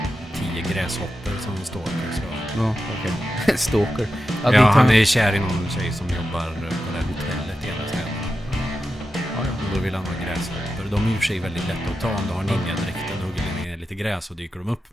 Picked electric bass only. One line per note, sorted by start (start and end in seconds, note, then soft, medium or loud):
0.05 0.32 E2 medium
0.34 1.21 B1 medium
1.26 1.82 E2 medium
1.86 2.18 E3 medium
2.17 2.44 D2 medium
2.47 2.75 D2 loud
2.78 3.64 A1 medium
3.68 4.25 D2 medium
4.29 4.60 D3 medium
4.59 4.86 D#2 medium
4.89 5.17 E2 loud
5.19 6.06 B1 loud
6.09 6.66 E2 medium
6.70 7.02 E3 medium
7.01 7.29 D2 medium
7.31 7.59 D2 loud
7.61 8.49 A1 loud
8.53 9.10 D2 medium
9.15 9.46 D3 medium
9.45 9.72 D2 medium
9.75 10.02 E2 loud
10.04 10.91 B1 loud
10.96 11.52 E2 medium
11.56 11.87 E2 medium
11.87 12.14 D2 medium
12.17 12.45 D2 loud
12.47 13.34 A1 loud
13.38 13.64 D2 medium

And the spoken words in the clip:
tio gräshopper som en stalker ska ha. jag. Ja, okej. Stalker. Ja, har- han är kär i någon tjej som jobbar på det här hotellet i en av städerna. Aha. Ja, ja. Och då vill han ha gräshopper. De är i och för sig väldigt lätta att ta. Om du har Ja. ninja-dräkten och hugger ner lite gräs så dyker de upp.